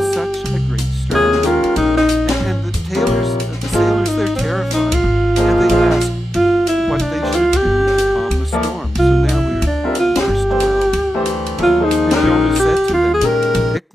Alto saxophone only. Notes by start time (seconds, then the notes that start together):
Already playing: G4
1.15 G#4
1.46 F4
1.77 D#4
1.98 D#4
2.30 C#4
3.75 F4
4.08 D#4
4.36 C4
4.41 C#4
4.74 D#4
4.94 F4
6.35 F4
6.68 E4
7.02 D4
7.35 F4
7.57 G4
8.99 F4
9.27 D#4
9.34 E4
9.67 D4
9.99 F4
10.20 G4
11.63 F4
11.84 D#4
12.16 D#4
12.60 G4
12.94 F4
13.14 G#4
13.26 A#4